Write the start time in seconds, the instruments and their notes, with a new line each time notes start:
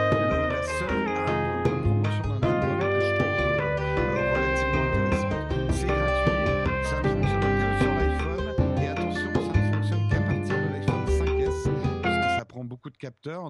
Already playing: upright bass G#2, nylon-string guitar C4 D#4 A#4, cuban tres C5, trumpet D#5
0.11 nylon-string guitar G#3 C4 D#4 A#4, cuban tres G#4, high bongo, high conga
0.30 upright bass D#2, nylon-string guitar C4 D#4 A#4, cuban tres C5, high bongo, high conga, claves
0.50 trumpet D5, muted nylon-string guitar stroke, high bongo, high conga
0.68 cuban tres G#4, trumpet C5, high bongo, high conga
0.88 upright bass F2, nylon-string guitar G#3 C4 D#4 A#4, trumpet A#4, cuban tres C5, high bongo, low bongo, high conga
1.07 nylon-string guitar C4 D#4 A#4, trumpet G#4, high conga, claves
1.26 nylon-string guitar C3 D#3 G#3 C4 F4, cuban tres D#4, high bongo, high conga
1.46 nylon-string guitar G#3 C4, high conga
1.65 nylon-string guitar C3 D#3 G#3 C4 F4, cuban tres G#4, high bongo, high conga, claves
1.84 upright bass G#2, nylon-string guitar G#3 C4 F4, high bongo, high conga
2.04 cuban tres D#4, muted nylon-string guitar stroke, high bongo, high conga, claves
2.23 upright bass G#2, cuban tres G#4, high bongo, high conga
2.42 upright bass G2, nylon-string guitar C3 D#3 G#3 C4 F4, trumpet F4, cuban tres D#5, high bongo, low bongo, high conga
2.61 nylon-string guitar G#3 C4 F4, cuban tres G4, high bongo, high conga
2.80 nylon-string guitar G3 B3 F4, trumpet D5, high bongo, high conga, claves
3.00 nylon-string guitar B3 F4, cuban tres D5, high bongo, high conga
3.20 nylon-string guitar G3 B3 F4, cuban tres G4, high bongo, high conga
3.38 upright bass D2, nylon-string guitar B3 F4, cuban tres D5, high bongo, high conga, claves
3.57 trumpet B4, muted nylon-string guitar stroke, high bongo, high conga
3.77 cuban tres G4, trumpet B4, high bongo, high conga
3.96 upright bass C2, nylon-string guitar G3 B3 F4, cuban tres D5, high bongo, low bongo, high conga
4.16 nylon-string guitar B3 F4, trumpet C5, high conga, claves
4.34 nylon-string guitar C3 D#3 A#3 C4 G4, cuban tres C4, high bongo, high conga
4.53 nylon-string guitar A#3 C4 G4, high conga
4.73 nylon-string guitar C3 D#3 A#3 C4 G4, cuban tres D#4, high bongo, high conga, claves
4.91 upright bass G2, nylon-string guitar A#3 C4 G4, high bongo
5.11 cuban tres C4, muted nylon-string guitar stroke, high bongo, low conga, claves
5.31 upright bass D2, cuban tres D#4, high bongo
5.49 upright bass C2, nylon-string guitar C3 D#3 A#3 C4 G4, cuban tres C5, low bongo
5.69 nylon-string guitar A#3 C4 G4, cuban tres G4, low bongo, low conga
5.87 nylon-string guitar C3 D#3 G3 D4 G4, trumpet D5, high bongo, high conga, claves
6.08 nylon-string guitar G3, cuban tres C4, high conga
6.27 nylon-string guitar C3 D#3 G3 D4 G4, cuban tres G4, high bongo, high conga
6.45 upright bass C2, nylon-string guitar G3 D4 G4, cuban tres C4, high bongo, low conga, claves
6.65 trumpet C5, muted nylon-string guitar stroke, high bongo, high conga, low conga
6.84 cuban tres D#4, high bongo, high conga
7.03 upright bass G1, nylon-string guitar C3 D#3 G3 D4 G4, cuban tres C4, trumpet G4, high bongo, low bongo, high conga
7.22 nylon-string guitar G3 D4 G4, trumpet G4, high bongo, high conga, claves
7.41 nylon-string guitar C3 G3 C4 D4 G4, cuban tres C4, high bongo
7.62 nylon-string guitar C4 D4 G4, high conga
7.80 nylon-string guitar C3 G3 C4 D4 G4, cuban tres C5, high bongo, high conga, claves
8.00 upright bass D2, nylon-string guitar C4 D4 G4, cuban tres G4, high bongo, high conga
8.19 muted nylon-string guitar stroke, high bongo, high conga, claves
8.38 upright bass D#2, cuban tres C5, high bongo, high conga
8.58 upright bass F2, nylon-string guitar C3 G3 C4 D4 G4, high bongo, low bongo, high conga
8.77 nylon-string guitar C4 D4 G4, cuban tres F4, high bongo, high conga
8.96 nylon-string guitar F3 G#3 D4 F4, high bongo, high conga, claves
9.15 nylon-string guitar G#3 D4 F4, cuban tres D4, high conga
9.34 nylon-string guitar F3 G#3 D4 F4, cuban tres G#4, high bongo, high conga
9.53 upright bass G#2, nylon-string guitar G#3 D4 F4, cuban tres D4, high bongo, low conga, claves
9.72 muted nylon-string guitar stroke, high bongo, high conga
9.92 cuban tres F4, high bongo, high conga
10.10 upright bass G2, nylon-string guitar F3 G#3 D4 F4, cuban tres D4, high bongo, low bongo, high conga
10.30 nylon-string guitar G#3 D4 F4, high bongo, high conga, claves
10.49 nylon-string guitar B2 D3 G3 B3 G4, cuban tres D4, high bongo, high conga
10.69 nylon-string guitar G3 B3 G4, high conga
10.88 nylon-string guitar B2 D3 G3 B3 G4, cuban tres B4, high bongo, high conga, claves
11.07 upright bass D2, nylon-string guitar G3 B3 G4, cuban tres G4, high bongo, high conga
11.26 muted nylon-string guitar stroke, high bongo, high conga, claves
11.46 upright bass D#2, cuban tres B4, high bongo, high conga
11.64 upright bass F2, nylon-string guitar B2 D3 G3 B3 G4, high bongo, low bongo, high conga
11.83 nylon-string guitar G3 B3 G4, cuban tres G#4, high bongo, high conga
12.02 nylon-string guitar C3 F3 G#3 C4 F4, trumpet F5, high bongo, high conga, claves
12.22 nylon-string guitar G#3 C4 F4, cuban tres F4, high conga